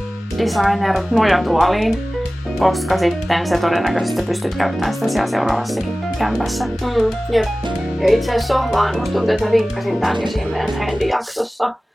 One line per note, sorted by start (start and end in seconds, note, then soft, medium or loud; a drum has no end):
0.00 0.30 G#2 medium
0.00 0.17 B4 medium
0.30 0.63 F2 medium
0.30 0.50 G#3 medium
0.30 0.50 A#3 medium
0.30 0.50 B3 medium
0.30 0.50 D#4 medium
0.30 0.50 F#4 medium
0.30 kick soft
0.30 hi-hat pedal medium
0.30 ride medium
0.51 0.82 F5 loud
0.51 snare medium
0.51 ride soft
0.63 0.95 F#2 medium
0.63 kick soft
0.63 ride medium
0.85 1.15 D#5 loud
0.96 1.27 F2 medium
0.96 kick soft
0.96 hi-hat pedal medium
0.96 ride medium
1.16 1.58 G#3 medium
1.16 1.58 A#3 medium
1.16 1.59 B3 medium
1.16 1.59 D#4 medium
1.16 1.59 F#4 medium
1.16 ride soft
1.28 1.60 D#2 medium
1.28 kick soft
1.28 ride medium
1.49 1.60 B3 medium
1.49 1.60 B4 medium
1.61 1.92 G#1 medium
1.61 1.92 D#4 medium
1.61 1.92 D#5 loud
1.61 kick soft
1.61 hi-hat pedal medium
1.61 ride medium
1.82 ride soft
1.93 2.24 B1 medium
1.93 2.14 C#4 medium
1.93 2.14 C#5 medium
1.93 kick soft
1.93 ride medium
2.14 2.25 B3 medium
2.14 2.25 B4 medium
2.25 2.57 C#2 medium
2.25 kick soft
2.25 hi-hat pedal medium
2.25 ride medium
2.45 2.88 A#3 medium
2.45 2.88 C#4 medium
2.45 2.88 D#4 medium
2.45 2.58 D#4 medium
2.45 2.87 F4 medium
2.45 2.88 F#4 medium
2.45 2.58 D#5 medium
2.57 2.89 D#2 medium
2.57 2.90 F#5 loud
2.57 kick soft
2.57 ride medium
2.62 2.90 F#4 medium
2.90 3.21 F2 loud
2.90 3.12 F4 medium
2.90 3.12 F5 medium
2.90 kick soft
2.90 hi-hat pedal medium
2.90 ride medium
3.11 3.23 D#4 medium
3.11 3.23 D#5 loud
3.11 ride soft
3.22 3.54 F#2 medium
3.22 kick soft
3.22 ride medium
3.44 3.55 D#4 medium
3.44 3.55 D#5 loud
3.54 3.73 G#2 medium
3.54 3.86 F#4 medium
3.54 3.86 F#5 medium
3.54 kick soft
3.54 hi-hat pedal medium
3.54 ride medium
3.74 3.80 G#2 soft
3.74 4.17 A#3 medium
3.74 4.17 C#4 medium
3.74 4.17 D#4 medium
3.74 4.17 F4 medium
3.74 4.18 F#4 medium
3.74 ride soft
3.86 4.18 A#2 medium
3.86 4.07 F4 medium
3.86 4.08 F5 medium
3.86 kick soft
3.86 ride medium
3.97 snare soft
4.08 4.15 D#4 medium
4.08 4.15 D#5 medium
4.08 snare soft
4.19 4.51 G#2 medium
4.19 kick soft
4.19 hi-hat pedal medium
4.19 ride medium
4.40 ride soft
4.51 4.83 F#2 medium
4.51 4.73 C#4 medium
4.51 4.72 C#5 medium
4.51 kick soft
4.51 ride medium
4.72 4.83 F3 medium
4.72 4.83 A#3 medium
4.72 4.83 C#4 medium
4.72 4.84 D#4 medium
4.72 4.84 F#4 medium
4.72 4.84 D#5 loud
4.83 5.15 C#3 medium
4.83 5.16 C#4 medium
4.83 kick soft
4.83 hi-hat pedal medium
4.83 ride medium
4.87 5.16 C#5 medium
4.94 snare soft
5.04 5.46 A3 medium
5.04 5.46 B3 medium
5.04 5.46 C#4 medium
5.04 5.47 D#4 medium
5.04 5.47 F#4 medium
5.04 snare soft
5.04 ride soft
5.16 5.48 B2 medium
5.16 kick soft
5.16 ride medium
5.48 5.80 A2 medium
5.48 kick soft
5.48 hi-hat pedal medium
5.48 ride medium
5.68 5.80 A3 medium
5.68 5.80 B3 medium
5.68 5.80 C#4 medium
5.68 5.80 D#4 medium
5.68 5.81 F#4 medium
5.68 ride soft
5.81 6.12 F#2 medium
5.81 6.03 D#4 medium
5.81 6.03 D#5 medium
5.81 kick soft
5.81 ride medium
6.02 6.14 F4 medium
6.02 6.14 F5 loud
6.13 6.45 B1 medium
6.13 6.46 D#4 medium
6.13 6.45 D#5 medium
6.13 kick soft
6.13 hi-hat pedal medium
6.13 ride medium
6.33 6.76 G#3 medium
6.33 6.76 B3 medium
6.33 6.76 D4 medium
6.33 6.76 F4 medium
6.33 6.76 A#4 medium
6.33 ride soft
6.46 6.57 A#1 medium
6.46 kick soft
6.46 ride medium
6.57 6.68 G#1 medium
6.67 6.78 F1 medium
6.79 7.10 G#1 loud
6.79 7.01 F#5 medium
6.79 kick soft
6.79 hi-hat pedal medium
6.79 ride medium
6.99 7.12 E5 loud
6.99 ride soft
7.11 7.43 A#1 medium
7.11 7.32 F5 medium
7.11 kick soft
7.11 ride medium
7.33 7.44 F#5 loud
7.43 7.75 B1 medium
7.43 7.65 G#5 loud
7.43 kick soft
7.43 hi-hat pedal medium
7.43 ride medium
7.63 8.05 F#3 medium
7.63 8.05 C#4 medium
7.63 8.05 D#4 medium
7.63 8.06 F4 medium
7.63 8.06 A#4 medium
7.63 7.76 F5 loud
7.63 snare medium
7.63 ride soft
7.75 8.07 D#2 medium
7.75 7.97 F#5 loud
7.75 kick soft
7.75 ride medium
7.98 8.09 A#4 medium
8.08 8.40 A#1 loud
8.08 8.27 F#3 medium
8.08 8.27 C#4 medium
8.08 8.27 D#4 medium
8.08 8.27 F4 medium
8.08 8.27 A#4 medium
8.08 8.30 C#5 medium
8.08 kick soft
8.08 hi-hat pedal medium
8.08 ride medium
8.29 8.41 F5 loud
8.29 ride soft
8.41 8.72 C#2 medium
8.41 8.62 F#5 loud
8.41 kick soft
8.41 ride medium
8.62 8.76 F5 loud
8.73 9.04 D#2 medium
8.73 8.94 D#5 medium
8.73 kick soft
8.73 hi-hat pedal medium
8.73 ride medium
8.92 9.35 F#3 medium
8.92 9.35 C#4 medium
8.92 9.35 D#4 medium
8.92 9.35 F4 medium
8.92 9.08 C5 loud
8.92 9.35 C#5 medium
8.92 ride medium
9.05 9.37 F#2 medium
9.05 9.27 C#5 loud
9.05 kick soft
9.05 ride medium
9.27 9.38 F4 medium
9.38 9.69 G#2 medium
9.38 9.59 A#4 medium
9.38 kick soft
9.38 hi-hat pedal medium
9.38 ride medium
9.59 9.89 D5 loud
9.59 ride soft
9.70 10.02 A#2 medium
9.70 kick soft
9.70 ride medium
9.90 10.32 G#3 medium
9.90 10.32 B3 medium
9.90 10.33 D4 medium
9.90 10.32 F4 medium
9.90 10.33 A#4 medium
10.02 10.22 F2 loud
10.02 snare medium
10.02 hi-hat pedal medium
10.13 snare medium
10.24 10.29 F2 soft
10.24 snare medium
10.35 10.67 D#2 medium
10.35 10.66 A#4 loud
10.35 kick medium
10.35 crash medium
10.67 10.99 C#2 medium
10.67 10.86 D#3 medium
10.67 10.86 A#3 medium
10.67 10.86 C#4 medium
10.67 10.86 F#4 medium
10.67 10.98 G#4 medium
10.67 kick soft
10.67 snare medium
10.67 hi-hat pedal medium
10.67 ride medium
10.89 snare soft
10.89 ride soft
11.01 11.12 A#1 medium
11.01 11.12 F#4 medium
11.01 kick soft
11.01 ride medium